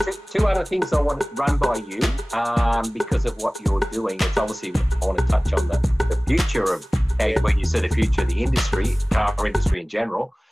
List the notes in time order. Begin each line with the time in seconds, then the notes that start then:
0.00 cross-stick, shaker
0.12 shaker
0.27 shaker
0.39 kick, shaker
0.54 shaker
0.66 shaker
0.82 cross-stick, shaker
0.93 kick, shaker
1.09 shaker
1.21 cross-stick, shaker
1.37 shaker
1.48 kick, shaker
1.63 cross-stick, shaker
1.75 shaker
1.91 shaker
2.02 kick, clap, shaker
2.18 shaker
2.30 shaker
2.45 shaker
2.57 kick, shaker
2.73 shaker
2.84 shaker
3.00 cross-stick, shaker
3.12 kick, shaker
3.27 shaker
3.39 shaker
3.55 shaker
3.66 kick, shaker
3.82 cross-stick, shaker
3.93 shaker
4.09 shaker
4.20 kick, clap, shaker
4.36 cross-stick, shaker
4.48 shaker
4.63 shaker
4.75 B1, kick, shaker
4.91 shaker
5.02 shaker
5.18 B1, cross-stick, shaker
5.30 kick, shaker
5.45 C#2, shaker
5.57 cross-stick, shaker
5.73 B1, shaker
5.84 B1, kick, shaker
6.00 A#1, cross-stick, shaker
6.11 shaker
6.27 A#1, shaker
6.39 kick, clap, shaker
6.54 shaker
6.66 open hi-hat, shaker
6.82 shaker
6.93 B1, kick, shaker
7.09 shaker
7.20 shaker
7.36 B1, cross-stick, shaker
7.48 kick, shaker
7.63 D#2, shaker
7.76 shaker
7.91 C#2, shaker
8.02 B1, kick, shaker
8.18 B1, cross-stick, shaker
8.29 shaker
8.45 A#1, shaker
8.57 kick, clap, shaker
8.73 G#1, cross-stick, shaker
8.84 F#1, open hi-hat, shaker
9.00 shaker
9.11 F#1, kick, shaker
9.27 shaker
9.38 shaker
9.55 F#1, cross-stick, shaker
9.66 kick, shaker